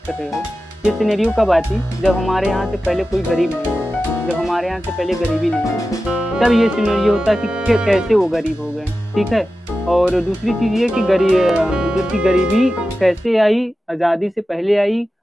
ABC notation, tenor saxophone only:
X:1
M:3/4
L:1/8
Q:"Swing" 1/4=149
K:C#dor
V:1 name="Tenor saxophone"
z6 | z6 | z6 | z6 |
z6 | [K:Bbdor] C D2 F C D | B,4- B, z | z6 |
z6 | C D E F D2 | A4 z2 |]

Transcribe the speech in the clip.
कर रहे हो ये सिनेरियो कब आती? जब हमारे यहाँ से पहले कोई गरीब नहीं होता जब हमारे यहाँ से पहले गरीबी नहीं होती तब ये सिनेरियो होता कि कैसे वो गरीब हो गए ठीक है? और दूसरी चीज़ ये कि गरीब मतलब कि गरीबी कैसे आई आज़ादी से पहले आई